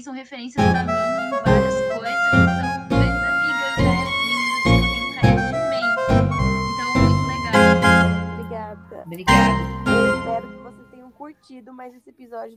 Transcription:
0.57 F2 C3 F3 G#3 C4 G4 G#5
0.74 G5
0.88 E5
1.18 F5
1.32 C#5
1.46 C2 C3 F3 G#3 C4 G4 C5
1.90 E5
2.05 F5
2.32 F2 C3 F3 G#3 C4 G4
2.47 G5
2.63 G#5
2.90 A#1 F3 A#3 C#4 F4 F5
3.49 A#5
3.77 F1 F3 A#3 C#4 F4 C6
4.09 C#6
4.37 C6
4.65 A#1 F3 A#3 C#4 F4 C#6
5.23 C2 C3 F3 A#3 C4 F4 G#5
5.37 G5
5.53 E5
5.82 F5
5.97 C5
6.08 G1 C3 E3 A#3 C4 E4 G5
6.31 C#6
6.37 C2 C6
6.95 G1 C3 E3 A#3 C4 E4
7.25 D#2
7.53 F2 F3 G#3 C4 C5 F5 G#5 C6
7.82 F2 F3 G#3 C4 C5 F5 G#5 C6
9.27 C2 G3 A#3 C4 G5 A#5 C6
9.86 F2 C3 F3 G#3 C4 F4 C6 F6

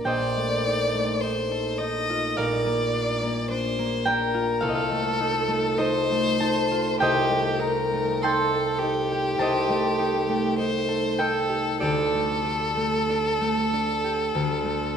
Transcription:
Already playing: A#3 D4 A#4 D5 F5 A#5
0.04 A#1 C5 D5 D#5 G5
0.37 A3
0.66 D#4
0.95 A3
1.20 D#4 C5
1.51 A4
1.78 D#4 D#5
2.10 F4
2.36 A#1 A#4 D5 F5
2.66 A#3
2.93 D4
3.23 A#3
3.50 D4 C5
3.79 A#3
4.05 D4 A#4 G5
4.34 F4
4.61 C2 A4 F5
4.69 D#5
4.75 F5
4.91 A3
5.20 D#4
5.48 A3
5.78 D#4 A4 C5 D#5
6.12 A3
6.40 D#4 A5
6.71 F4
7.00 C2 G4 C5 D#5 G5
7.31 A3
7.60 D#4 A#4
7.93 A3
8.22 D#4 A4 G5 A5 C6
8.55 A4
8.79 D#4 G4
9.12 G4
9.38 C2 C5 D#5 A5
9.70 A3
9.99 D#4
10.29 A3
10.59 D#4 C5
10.89 A4
11.19 D#4 A4 G5
11.49 G4
11.80 D2 G4 A4 D5
12.14 A3
12.45 D4
12.77 A3
13.09 D4
13.41 A3
13.73 D4
14.04 G4
14.35 D2
14.65 A3

